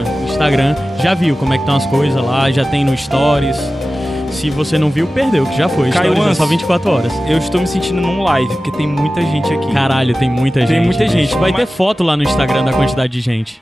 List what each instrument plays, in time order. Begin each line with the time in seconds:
Already playing: upright bass C2, cuban tres C5
0.05 steel-string acoustic guitar C3 D#3 G3 C4 G4, felt piano G5, cowbell, claves, maracas
0.29 cuban tres D#4, felt piano D#5, high conga, maracas
0.52 steel-string acoustic guitar D#3 G3 C4 G4, felt piano F5, cowbell, high conga, maracas
0.76 upright bass G2, cuban tres C5, cowbell, high conga, maracas
0.99 felt piano G5, muted steel-string acoustic guitar stroke, cowbell, high conga, low conga, claves, maracas
1.23 steel-string acoustic guitar D#3 G3 C4 G4, cuban tres D#4, high conga, maracas
1.46 upright bass G2, steel-string acoustic guitar D#3 G3 C4 G4, felt piano A5, cowbell, high conga, claves, maracas
1.70 steel-string acoustic guitar D#3 G3 C4 G4, cuban tres F4, cowbell, high conga, maracas
1.94 steel-string acoustic guitar D3 F3 A#3 D4 G4, cuban tres A#3, felt piano A#5, cowbell, high conga, maracas
2.18 maracas
2.41 steel-string acoustic guitar F3 A#3 D4 G4, cuban tres D4, cowbell, high conga, claves, maracas
2.63 upright bass D2, felt piano G5, cowbell, maracas
2.87 cuban tres A#4, muted steel-string acoustic guitar stroke, cowbell, high conga, maracas
3.11 steel-string acoustic guitar F3 A#3 D4 G4, cuban tres F4, felt piano F5, high conga, claves, maracas
3.35 upright bass C2, steel-string acoustic guitar F3 A#3 D4 G4, cowbell, high conga, maracas
3.58 steel-string acoustic guitar F3 A#3 D4 G4, cuban tres C5, felt piano D#5, maracas
3.81 steel-string acoustic guitar C3 D#3 G3 C4 G4, cowbell, high conga, claves, maracas
4.05 cuban tres D#4, high conga, maracas
4.28 steel-string acoustic guitar D#3 G3 C4 G4, cowbell, high conga, maracas
4.51 upright bass G2, cuban tres C5, cowbell, high conga, maracas
4.75 muted steel-string acoustic guitar stroke, cowbell, high conga, low conga, claves, maracas
4.98 steel-string acoustic guitar D#3 G3 C4 G4, cuban tres D#4, high conga, maracas
5.22 upright bass G2, steel-string acoustic guitar D#3 G3 C4 G4, felt piano A5, cowbell, high conga, claves, maracas
5.45 steel-string acoustic guitar D#3 G3 C4 G4, cuban tres F4, cowbell, high conga, maracas
5.69 steel-string acoustic guitar D3 F3 A#3 D4 G4, cuban tres A#3, felt piano G5, cowbell, high conga, maracas
5.92 high conga, maracas
6.16 steel-string acoustic guitar F3 A#3 D4 G4, cuban tres D4, cowbell, high conga, claves, maracas
6.39 upright bass G2, felt piano A#5, cowbell, high conga, maracas
6.62 cuban tres A#4, muted steel-string acoustic guitar stroke, cowbell, high conga, maracas
6.86 steel-string acoustic guitar F3 A#3 D4 G4, cuban tres F4, high conga, claves, maracas
7.10 upright bass C2, steel-string acoustic guitar F3 A#3 D4 G4, felt piano A5, cowbell, high conga, maracas
7.33 steel-string acoustic guitar F3 A#3 D4 G4, cuban tres C5, maracas
7.56 steel-string acoustic guitar C3 D#3 G3 C4 G4, felt piano G5, cowbell, high conga, claves, maracas
7.80 cuban tres D#4, high conga, maracas
8.03 steel-string acoustic guitar D#3 G3 C4 G4, felt piano A#5, cowbell, high conga, maracas
8.27 upright bass G2, cuban tres C5, felt piano C6, cowbell, high conga, maracas
8.50 muted steel-string acoustic guitar stroke, cowbell, high conga, low conga, claves, maracas
8.73 steel-string acoustic guitar D#3 G3 C4 G4, cuban tres D#4, high conga, maracas
8.96 upright bass G2, steel-string acoustic guitar D#3 G3 C4 G4, felt piano A5, cowbell, high conga, claves, maracas
9.19 steel-string acoustic guitar D#3 G3 C4 G4, cuban tres F4, cowbell, high conga, maracas
9.43 steel-string acoustic guitar D3 F3 A#3 D4 G4, cuban tres A#3, felt piano A#5, cowbell, maracas
9.68 high conga, maracas
9.91 steel-string acoustic guitar F3 A#3 D4 G4, cuban tres D4, cowbell, high conga, claves, maracas
10.14 upright bass D2, felt piano G5, cowbell, maracas
10.37 cuban tres A#4, muted steel-string acoustic guitar stroke, cowbell, maracas
10.61 steel-string acoustic guitar F3 A#3 D4 G4, cuban tres F4, felt piano F5, high conga, claves, maracas
10.84 upright bass C2, steel-string acoustic guitar F3 A#3 D4 G4, cowbell, high conga, maracas
11.07 steel-string acoustic guitar F3 A#3 D4 G4, cuban tres C5, felt piano D#5, high conga, maracas
11.30 upright bass C2, steel-string acoustic guitar D#3 G3 C4, cuban tres C4 D#4 G4, felt piano D#5 G5 C6, cowbell, high conga, claves, maracas
12.24 upright bass C2, steel-string acoustic guitar D#3 G3 C4, cuban tres C4 D#4 G4, felt piano D#5 G5 C6, cowbell, high conga, claves, maracas
12.48 upright bass C2, steel-string acoustic guitar D#3 G3 C4, cuban tres C4 D#4 G4, felt piano D#5 G5 C6, cowbell, high conga, claves, maracas
12.71 upright bass C2, steel-string acoustic guitar D#3 G3 C4, cuban tres C4 D#4 G4, felt piano D#5 G5 C6, cowbell, high conga, claves, maracas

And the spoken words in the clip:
Instagram. Instagram. Já viu como é que estão as coisas lá, já tem no Stories. Se você não viu, perdeu, que já foi. Caio é só 24 horas. Eu estou me sentindo num live, porque tem muita gente aqui. Caralho, tem muita gente. Tem muita bicho. gente. Vai mas... ter foto lá no Instagram da quantidade de gente.